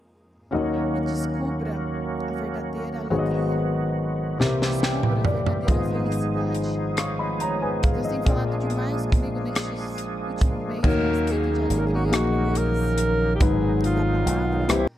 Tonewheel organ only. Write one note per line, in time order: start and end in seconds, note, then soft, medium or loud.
0.52 3.08 D#3 soft
0.52 4.35 F#3 soft
0.52 3.08 A#3 soft
0.52 3.08 C#4 soft
0.52 3.08 F#4 soft
3.11 4.39 D#3 soft
3.11 4.39 G#3 soft
3.11 4.38 B3 soft
3.11 4.38 F#4 soft
4.40 5.67 E3 soft
4.40 5.67 G3 soft
4.40 5.67 A#3 soft
4.40 5.67 C4 soft
4.40 5.67 G4 soft
5.68 8.24 G#2 soft
5.68 10.79 F3 soft
5.68 8.23 G#3 soft
5.68 8.23 B3 soft
5.68 8.23 D#4 soft
5.68 10.79 G#4 medium
8.25 10.81 G#3 soft
8.25 10.81 A#3 soft
8.25 10.81 D4 soft
10.83 14.65 D#3 soft
10.83 14.65 F#3 soft
10.83 13.38 A#3 soft
10.83 13.38 C#4 soft
10.83 14.65 D#4 medium
13.41 14.68 G#3 soft
13.41 14.68 B3 soft
14.70 14.88 E3 soft
14.70 14.88 G3 soft
14.70 14.88 A#3 soft
14.70 14.88 C4 soft
14.70 14.88 G4 medium